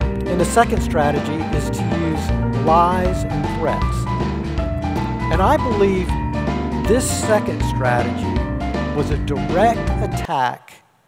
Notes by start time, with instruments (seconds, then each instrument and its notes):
0.01 fingered electric bass C2, clean electric guitar C3 G3, upright piano A#4, kick, closed hi-hat
0.25 fingered electric bass C2, clean electric guitar C3 G3, reed electric piano A#3 C4 D4 E4 G4, upright piano D5, snare, closed hi-hat
0.39 fingered electric bass C2, clean electric guitar C3 A3, upright piano C5, snare, closed hi-hat
0.63 fingered electric bass C2, clean electric guitar C3 A3, snare, closed hi-hat
0.77 fingered electric bass E2, clean electric guitar C3 A#3, kick, closed hi-hat
1.01 fingered electric bass E2, clean electric guitar C3 A#3, upright piano G5, snare, closed hi-hat
1.14 fingered electric bass G2, clean electric guitar C3 A3, upright piano D5, snare, closed hi-hat
1.28 upright piano A#4
1.39 fingered electric bass G2, clean electric guitar C3 A3, upright piano G5, snare, closed hi-hat
1.52 fingered electric bass A2, clean electric guitar C3 G3, reed electric piano A#3 C4 D4 E4 G4, upright piano D5, kick, snare, closed hi-hat
1.66 upright piano A#4
1.76 fingered electric bass A2, clean electric guitar C3 G3, upright piano G5, snare, closed hi-hat
1.89 fingered electric bass E2, clean electric guitar C3 A3, upright piano D5, snare, closed hi-hat
2.04 upright piano A#4
2.14 fingered electric bass E2, clean electric guitar C3 A3, upright piano G5, snare, closed hi-hat
2.28 fingered electric bass A#1, clean electric guitar C3 A#3, upright piano D5, kick, closed hi-hat
2.42 upright piano A#4
2.53 fingered electric bass A#1, clean electric guitar C3 A#3, upright piano G4, snare, closed hi-hat
2.67 fingered electric bass C2, clean electric guitar C3 A3, snare, closed hi-hat
2.91 fingered electric bass F1, clean electric guitar C3 A3, snare, closed hi-hat
3.05 fingered electric bass G1, clean electric guitar G2 D3, upright piano E5, kick, closed hi-hat
3.29 fingered electric bass G1, clean electric guitar G2 D3, upright piano G5, snare, closed hi-hat
3.43 fingered electric bass G1, clean electric guitar G2 E3, upright piano A5, snare, closed hi-hat
3.67 fingered electric bass G1, clean electric guitar G2 E3, upright piano B5, snare, closed hi-hat
3.81 fingered electric bass B1, clean electric guitar G2 F3, upright piano D6, kick, snare, closed hi-hat
4.06 fingered electric bass B1, clean electric guitar G2 F3, upright piano B5, snare, closed hi-hat
4.19 fingered electric bass D2, clean electric guitar G2 E3, reed electric piano A3 B3 D4 F4 G4, snare, closed hi-hat
4.43 fingered electric bass D2, clean electric guitar G2 E3, snare, closed hi-hat
4.58 fingered electric bass E2, clean electric guitar G2 D3, upright piano E5, kick, snare, closed hi-hat
4.82 fingered electric bass E2, clean electric guitar G2 D3, upright piano G5, snare, closed hi-hat
4.95 fingered electric bass B1, clean electric guitar G2 E3, upright piano A5, snare, closed hi-hat
5.19 fingered electric bass B1, clean electric guitar G2 E3, upright piano B5, snare, closed hi-hat
5.32 fingered electric bass F1, clean electric guitar G2 F3, upright piano D6, kick, closed hi-hat
5.57 fingered electric bass F1, clean electric guitar G2 F3, upright piano B5, snare, closed hi-hat
5.70 fingered electric bass G1, clean electric guitar G2 E3, reed electric piano A3 B3 D4 F4 G4, snare, closed hi-hat
5.94 fingered electric bass C2, clean electric guitar G2 E3, snare, closed hi-hat
6.08 fingered electric bass D2, clean electric guitar D3 A3, upright piano A#5, kick, closed hi-hat
6.32 fingered electric bass D2, clean electric guitar D3 A3, upright piano D5, snare, closed hi-hat
6.46 fingered electric bass D2, clean electric guitar D3 B3, reed electric piano A#3 C#4 D#4 F4 G4, upright piano F5, snare, closed hi-hat
6.71 fingered electric bass D2, clean electric guitar D3 B3, reed electric piano A3 C4 D4 E4 F#4, upright piano A#5, snare, closed hi-hat
6.84 fingered electric bass F#2, clean electric guitar D3 C4, upright piano D5, kick, closed hi-hat
7.08 fingered electric bass F#2, clean electric guitar D3 C4, upright piano F5, snare, closed hi-hat
7.22 fingered electric bass A2, clean electric guitar D3 B3, upright piano A#4 D5, snare, closed hi-hat
7.47 fingered electric bass A2, clean electric guitar D3 B3, snare, closed hi-hat
7.60 fingered electric bass B2, clean electric guitar D3 A3, upright piano A#5, kick, closed hi-hat
7.84 fingered electric bass B2, clean electric guitar D3 A3, upright piano D5, snare, closed hi-hat
7.98 fingered electric bass F#2, clean electric guitar D3 B3, upright piano F5, snare, closed hi-hat
8.22 fingered electric bass F#2, clean electric guitar D3 B3, reed electric piano A3 C4 D4 E4 F#4, upright piano A#5, snare, closed hi-hat
8.36 fingered electric bass C2, clean electric guitar D3 C4, upright piano D5, kick, closed hi-hat
8.60 fingered electric bass C2, clean electric guitar D3 C4, upright piano F5, snare, closed hi-hat
8.73 fingered electric bass D2, clean electric guitar D3 B3, upright piano D5, snare, closed hi-hat
8.97 fingered electric bass F#1, clean electric guitar D3 B3, reed electric piano A3 B3 D4 F4 A4, snare, closed hi-hat
9.11 fingered electric bass G1, clean electric guitar G2, kick, closed hi-hat
9.35 fingered electric bass G1, clean electric guitar G2 D3, upright piano F5, snare, closed hi-hat
9.48 fingered electric bass G1, clean electric guitar G2 E3, reed electric piano A3 B3 D4 F4 G4, snare, closed hi-hat
9.73 fingered electric bass G1, clean electric guitar G2 E3, upright piano D5, snare, closed hi-hat
9.86 fingered electric bass B1, clean electric guitar G2 F3, upright piano G5, kick, closed hi-hat
10.12 fingered electric bass B1, clean electric guitar G2 F3, upright piano F5, snare, closed hi-hat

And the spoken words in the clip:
in the second strategy is to use lies and threats. And I believe this second strategy was a direct attack